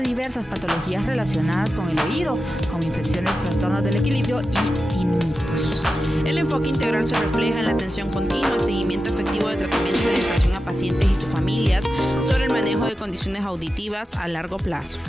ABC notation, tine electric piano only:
X:1
M:4/4
L:1/16
Q:"Swing 16ths" 1/4=93
K:Cm
V:1 name="Tine electric piano"
z16 | z16 | z8 z2 [B,EGB] z2 [B,EGB]2 [B,EGc] | z3 [DFGc] [DFGB] z4 z [DFGd] z [DFGB]2 [DFGB] z |
z8 z2 [CEGB] z2 [CEGB]2 [CEGc] |]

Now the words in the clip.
diversas patologías relacionadas con el oído, como infecciones, trastornos del equilibrio y tinnitus. El enfoque integral se refleja en la atención continua, seguimiento efectivo de tratamientos y orientación a pacientes y sus familias sobre el manejo de condiciones auditivas a largo plazo.